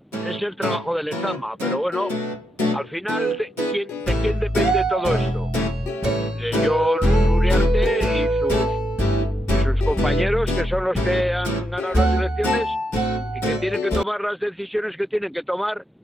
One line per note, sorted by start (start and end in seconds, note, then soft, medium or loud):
0.12 0.34 A2 medium
0.12 0.35 C#3 medium
0.12 0.35 E3 soft
0.12 0.35 G3 medium
0.12 0.35 A3 medium
0.12 0.35 C#4 medium
0.12 0.35 E4 medium
0.12 0.35 G4 medium
0.12 0.35 A4 medium
0.62 0.74 A2 medium
0.62 0.74 C#3 medium
0.62 0.74 E3 medium
0.62 0.74 G3 medium
0.62 0.74 A3 medium
0.62 0.74 C#4 medium
0.62 0.74 E4 medium
0.62 0.74 G4 medium
0.62 0.74 A4 medium
1.11 1.33 F#2 medium
1.11 1.33 C#3 medium
1.11 1.34 E3 medium
1.11 1.33 F#3 medium
1.11 1.34 A#3 medium
1.11 1.34 C#4 medium
1.11 1.34 E4 medium
1.11 1.34 F#4 medium
1.11 1.34 A#4 medium
1.60 1.72 F#2 medium
1.60 1.72 C#3 medium
1.60 1.72 E3 medium
1.60 1.72 F#3 medium
1.60 1.72 A#3 medium
1.60 1.73 C#4 medium
1.60 1.72 E4 medium
1.60 1.73 F#4 medium
1.60 1.72 A#4 medium
1.92 2.09 E3 soft
1.92 2.09 A#3 soft
1.92 2.09 C#4 soft
1.92 2.09 F#4 soft
2.09 2.32 B2 medium
2.09 2.32 F#3 medium
2.09 2.32 A3 medium
2.09 2.32 D4 medium
2.09 2.32 F#4 medium
2.09 2.32 B4 medium
2.59 2.71 B2 medium
2.59 2.71 F#3 medium
2.59 2.71 A3 medium
2.59 2.71 D4 medium
2.59 2.71 F#4 medium
2.59 2.71 B4 medium
3.08 3.30 E3 medium
3.08 3.30 B3 medium
3.08 3.31 D4 medium
3.08 3.31 G#4 medium
3.08 3.31 B4 medium
3.57 3.69 E3 medium
3.57 3.69 B3 medium
3.57 3.70 D4 medium
3.57 3.70 G#4 medium
3.57 3.70 B4 medium
3.89 4.06 B3 soft
3.89 4.07 D4 soft
3.89 4.06 G#4 soft
4.06 4.85 A1 medium
4.06 4.29 C#3 medium
4.06 4.29 E3 medium
4.06 4.29 G3 medium
4.06 4.29 A3 medium
4.06 4.29 C#4 medium
4.06 4.29 E4 medium
4.06 4.29 G4 medium
4.06 4.29 A4 medium
4.06 4.53 E5 medium
4.55 4.67 C#3 medium
4.55 4.67 E3 loud
4.55 4.68 G3 medium
4.55 4.67 A3 loud
4.55 4.68 C#4 medium
4.55 4.68 E4 medium
4.55 4.68 G4 medium
4.55 4.68 A4 loud
4.55 5.06 F#5 loud
5.05 5.84 E1 medium
5.05 5.27 C#3 medium
5.05 5.27 E3 medium
5.05 5.28 G3 medium
5.05 5.28 A3 medium
5.05 5.28 C#4 medium
5.05 5.28 E4 medium
5.05 5.28 G4 medium
5.05 5.28 A4 medium
5.05 5.55 E5 medium
5.54 5.66 C#3 medium
5.54 5.66 E3 medium
5.54 5.66 G3 medium
5.54 5.66 A3 medium
5.54 5.66 C#4 medium
5.54 5.66 E4 medium
5.54 5.66 G4 medium
5.54 5.67 A4 medium
5.54 6.03 C#5 medium
5.86 6.03 A3 soft
5.86 6.03 C#4 soft
5.86 6.03 G4 soft
6.02 6.82 A1 medium
6.02 6.26 C#3 medium
6.02 6.26 E3 medium
6.02 6.26 G3 medium
6.02 6.26 A3 medium
6.02 6.26 C#4 medium
6.02 6.26 E4 medium
6.02 6.26 G4 medium
6.02 6.26 A4 medium
6.02 6.54 C#5 loud
6.52 6.64 C#3 medium
6.52 6.64 E3 loud
6.52 6.65 G3 medium
6.52 6.65 A3 medium
6.52 6.65 C#4 medium
6.52 6.65 E4 medium
6.52 6.65 G4 medium
6.52 6.66 A4 medium
6.52 6.99 B4 medium
7.02 7.81 E1 medium
7.02 7.24 C#3 medium
7.02 7.24 E3 medium
7.02 7.25 G3 medium
7.02 7.24 A3 medium
7.02 7.24 C#4 medium
7.02 7.25 E4 medium
7.02 7.25 G4 medium
7.02 7.25 A4 medium
7.02 7.49 A4 medium
7.50 7.62 C#3 medium
7.50 7.63 E3 medium
7.50 7.64 G3 medium
7.50 7.63 A3 medium
7.50 7.63 C#4 medium
7.50 7.64 E4 medium
7.50 7.63 G4 loud
7.50 7.64 A4 loud
7.50 7.85 B4 medium
7.82 8.01 A3 soft
7.82 8.00 C#4 soft
7.82 7.99 G4 soft
7.82 8.02 A4 medium
8.00 8.40 A1 medium
8.00 8.23 C#3 medium
8.00 8.23 E3 medium
8.00 8.23 G3 medium
8.00 8.23 A3 medium
8.00 8.23 C#4 medium
8.00 8.24 E4 medium
8.00 8.23 G4 medium
8.00 8.24 A4 medium
8.00 8.52 B4 medium
8.50 8.92 A1 medium
8.50 8.61 C#3 medium
8.50 8.62 E3 medium
8.50 8.62 G3 medium
8.50 8.62 A3 medium
8.50 8.62 C#4 medium
8.50 8.62 E4 medium
8.50 8.62 G4 loud
8.50 8.62 A4 medium
8.50 9.28 A4 medium
8.98 9.41 G1 medium
8.98 9.22 C#3 medium
8.98 9.22 E3 medium
8.98 9.21 G3 medium
8.98 9.22 A3 medium
8.98 9.22 C#4 medium
8.98 9.21 E4 medium
8.98 9.22 G4 medium
8.98 9.21 A4 medium
9.48 9.90 F#1 medium
9.48 9.60 C#3 medium
9.48 9.60 E3 medium
9.48 9.61 G3 medium
9.48 9.60 A3 medium
9.48 9.61 C#4 medium
9.48 9.61 E4 loud
9.48 9.61 G4 medium
9.48 9.61 A4 medium
9.81 9.98 A3 soft
9.81 9.98 C#4 soft
9.81 9.97 G4 soft
9.97 10.76 E1 medium
9.97 10.20 E3 medium
9.97 10.20 G3 medium
9.97 10.20 B3 medium
9.97 10.20 D4 medium
9.97 10.20 E4 medium
9.97 10.20 G4 medium
9.97 10.20 B4 medium
10.47 10.59 E3 medium
10.47 10.59 G3 medium
10.47 10.59 B3 medium
10.47 10.59 D4 loud
10.47 10.60 E4 medium
10.47 10.59 G4 loud
10.47 10.60 B4 medium
10.95 11.74 A1 medium
10.95 11.18 C#3 medium
10.95 11.18 E3 medium
10.95 11.18 G3 medium
10.95 11.19 A3 medium
10.95 11.19 C#4 medium
10.95 11.19 E4 medium
10.95 11.19 G4 medium
10.95 11.19 A4 medium
11.45 11.57 C#3 medium
11.45 11.57 E3 medium
11.45 11.58 G3 medium
11.45 11.57 A3 medium
11.45 11.57 C#4 medium
11.45 11.58 E4 loud
11.45 11.58 G4 medium
11.45 11.58 A4 medium
11.78 11.94 A3 soft
11.78 11.94 C#4 soft
11.78 11.94 G4 soft
11.94 12.73 D2 medium
11.94 12.17 D3 medium
11.94 12.17 A3 medium
11.94 12.17 C4 medium
11.94 12.17 F#4 medium
11.94 12.17 A4 medium
11.94 12.46 F#5 medium
12.44 12.55 D3 medium
12.44 12.56 A3 medium
12.44 12.56 C4 medium
12.44 12.56 F#4 loud
12.44 12.56 A4 loud
12.44 12.91 A5 medium
12.92 13.72 A1 medium
12.92 13.15 D3 medium
12.92 13.15 A3 medium
12.92 13.15 C4 medium
12.92 13.15 F#4 medium
12.92 13.16 A4 medium
12.92 13.45 F#5 medium
13.42 13.54 D3 medium
13.42 13.54 A3 medium
13.42 13.54 C4 medium
13.42 13.54 F#4 medium
13.42 13.54 A4 medium
13.46 13.93 D5 medium
13.74 13.90 C4 soft
13.74 13.91 F#4 soft
13.74 13.91 A4 medium
13.91 14.03 D2 medium
13.91 14.03 D3 medium
13.91 14.03 A3 medium
13.91 14.03 C4 medium
13.91 14.03 F#4 medium
13.91 14.03 A4 medium
13.91 14.03 D5 medium